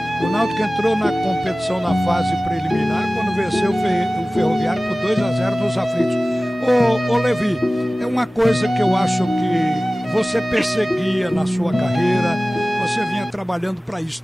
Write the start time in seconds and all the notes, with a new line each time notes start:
Already playing: E2 C#4 E4 A4 G#5
0.21 C#4 E4 A4 A5
0.63 G#5
1.03 C#4 E4 A4 F#5
1.46 E5
1.87 F#2 F#5
2.70 A3 F#4 G#4 G#5
3.53 A3 F#4 G#4 G#5
3.74 F#5
4.35 A3 F#4 G#4 F#5
4.77 D#5
5.17 B2 E5
5.80 E5
5.99 B3 E4 F#4
6.43 D#5
6.80 B2
7.62 B3 D#4 F#4
8.45 B2 D#5
8.65 F#5
8.86 F#3
9.27 D#4 F#5
10.08 D#5
10.90 F#4
11.31 F#3
11.73 B2 E5
11.95 G#5
12.14 G#3
12.56 G#4 G#5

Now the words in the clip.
O Náutico entrou na competição na fase preliminar quando venceu o Ferroviário por 2 a 0 nos aflitos. Ô, ô Levi, é uma coisa que eu acho que você perseguia na sua carreira, você vinha trabalhando para isso.